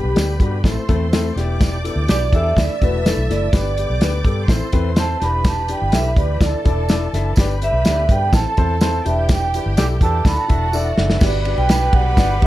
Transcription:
Already playing: D3 B3 G4 B4 B5
0.04 B1
0.16 D2 G3 B3 D4 G4, snare, closed hi-hat, tambourine
0.40 G2 G3 B3 D4 F#4, kick, closed hi-hat
0.64 A1 E3 A3 C4 E4 A4 C5 C6, kick, snare, closed hi-hat, tambourine
0.76 muted fingered electric bass stroke
0.89 E2 A3 C4 E4 A4, kick, closed hi-hat
1.13 A3 C4 E4 A4, snare, closed hi-hat, tambourine
1.35 E1 B3 D4 E4 G4 D5 D6, snare, closed hi-hat
1.61 kick, snare, closed hi-hat, tambourine
1.84 B3 D4 E4 A4, closed hi-hat
1.96 D2
2.08 B1 E3 B3 D4 E4 F#4 G4 D5, snare, closed hi-hat, tambourine
2.33 E2 E3 B3 D4 E4 G4 A4 E5, kick, closed hi-hat
2.56 D2 A3 D4 E4 A4 D5 E5 E6, kick, snare, closed hi-hat, tambourine
2.70 muted fingered electric bass stroke
2.81 E1 A3 D4 E4 F#4 B4, kick, closed hi-hat
3.06 A3 D4 E4 A4, snare, closed hi-hat, tambourine
3.17 B1
3.29 F#1 A3 D4 E4 A4 D5, snare, closed hi-hat
3.53 G1 D3 B3 D4 G4 B4 D5 D6, kick, snare, closed hi-hat, tambourine
3.78 B3 D4 G4 B4, closed hi-hat
3.90 B1
4.01 D2 B3 D4 G4 B4, snare, closed hi-hat, tambourine
4.24 G2 B3 D4 G4 A4, kick, closed hi-hat
4.48 A1 E3 C4 E4 A4 C5 C6, kick, snare, closed hi-hat, tambourine
4.62 muted fingered electric bass stroke
4.72 E2 C4 E4 A4 B4, kick, closed hi-hat
4.96 C4 E4 A4 C5 A5, snare, closed hi-hat, tambourine
5.20 E1 D4 E4 G4 B4 B5, snare, closed hi-hat
5.45 A5, kick, snare, closed hi-hat, tambourine
5.68 D4 E4 G4 D5 G5, closed hi-hat
5.82 G1
5.92 B1 D4 E4 G4 A4 E5, snare, closed hi-hat, tambourine
6.16 D2 D4 E4 G4 B4 D5, kick, closed hi-hat
6.40 D2 E3 D4 E4 A4 D5 A5, kick, snare, closed hi-hat, tambourine
6.54 muted fingered electric bass stroke
6.65 E1 D4 E4 A4 D5, kick, closed hi-hat
6.89 D4 E4 A4 D5, snare, closed hi-hat, tambourine
7.13 F#1 D4 E4 A4 E5, snare, closed hi-hat
7.36 G1 D3 B3 D4 G4 B4 D5 B5, kick, snare, closed hi-hat, tambourine
7.62 D4 G4 B4 E5, closed hi-hat
7.72 B1
7.85 D2 D4 G4 B4 D5, snare, closed hi-hat, tambourine
8.09 G2 D4 G4 B4 D5 G5, kick, closed hi-hat
8.32 A1 E3 C4 E4 A4 C5 A5, kick, snare, closed hi-hat, tambourine
8.46 muted fingered electric bass stroke
8.57 E2 C4 E4 A4 C5, kick, closed hi-hat
8.81 C4 E4 A4 C5, snare, closed hi-hat, tambourine
9.05 E1 D4 E4 G4 B4 E5 G5, closed hi-hat
9.29 G5, kick, snare, closed hi-hat, tambourine
9.54 D4 E4 G4 B4, closed hi-hat
9.66 G1
9.77 B1 E3 D4 E4 G4 A4, snare, closed hi-hat, tambourine
10.01 E2 E3 D4 E4 G4 A4 B4 A5, kick, closed hi-hat
10.24 D2 D4 E4 F#4 A4 D5 F#5 B5, kick, snare, closed hi-hat, tambourine
10.37 A5, muted fingered electric bass stroke
10.48 E1 D4 E4 A4 E5, kick, closed hi-hat
10.73 D4 E4 A4 D5 E5, tambourine
10.97 F#1 D4 E4 A4 D5, snare
11.10 snare
11.19 G1 D3 G3 B3 D4 F#4 G4 B4 D5 B5, kick, snare, crash, tambourine
11.45 D4 F#4 G4 B4 D5, ride
11.58 B1 G5
11.69 D4 F#4 G4 B4 D5, snare, ride, tambourine
11.93 B1 D4 F#4 G4 B4 D5 F#5, kick, ride
12.17 G1 D4 F#4 G4 B4 D5, kick, snare, ride, tambourine
12.42 A1 D4 F#4 G4 B4 D5, kick, ride

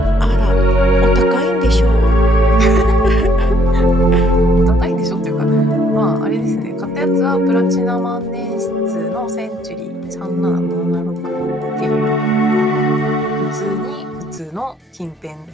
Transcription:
0.04 F#1 F#3 C#4 A#4
1.64 A1 A3 G4 C#5
2.84 A1
3.04 A1
3.24 F1 F3 C4 A4
4.64 C2
4.74 A1
4.84 D3 A3 E4
6.44 F#3 C#4 A#4
8.04 A3 G4 C#5
9.64 F3 C4 A4
11.24 D3 A3 F#4

